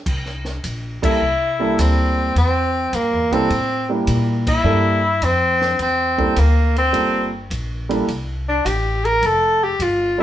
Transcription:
0.06 C2, kick, crash
0.26 snare
0.45 snare
0.64 A#1, kick, hi-hat pedal, ride
1.02 G3 A#3 D4 E4 A4, muted upright bass stroke, kick, crash
1.21 C2
1.60 G3 A#3 D4 E4 A4
1.78 D2 C4, kick, hi-hat pedal, ride
2.35 E2 C4, kick, ride
2.93 G2 A#3, kick, hi-hat pedal, ride
3.13 E2
3.31 C2 G3 A#3 C4 D4 E4 A4, ride
3.50 A2, kick, ride
3.89 G3 A#3 D4 E4 G4
4.07 A#2, kick, hi-hat pedal, ride
4.47 E4, kick, crash
4.64 G2 G3 A#3 D4 E4 A4
5.22 F2 C4, kick, hi-hat pedal, ride
5.61 snare
5.79 E2 C4, kick, ride
6.18 G3 A#3 D4 E4 A4, kick
6.36 D2 A#3, hi-hat pedal, ride
6.76 C4, ride
6.93 G1 G3 A#3 D4 F4 A4, kick, ride
7.50 A#1, kick, hi-hat pedal, ride
7.89 G3 A#3 D4 E4 A4, ride
8.08 C2, kick, ride
8.49 D4
8.65 A1 G4, kick, hi-hat pedal, ride
9.05 A#4, ride
9.22 F1 A4, kick, ride
9.64 G4
9.79 G1 F4, kick, hi-hat pedal, ride
10.18 G3 C4 D4 D#4 A4

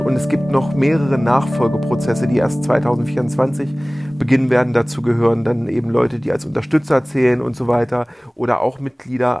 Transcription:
Already playing: D3 F#3 A3 D4 D5
0.15 D3
0.34 F#3
0.54 A3
0.74 D3
0.93 F#3
1.13 A3
1.32 D4
1.52 D5
1.71 D3
1.91 F#3
2.11 A3
2.24 D3
2.28 G3 A#3
2.36 D4

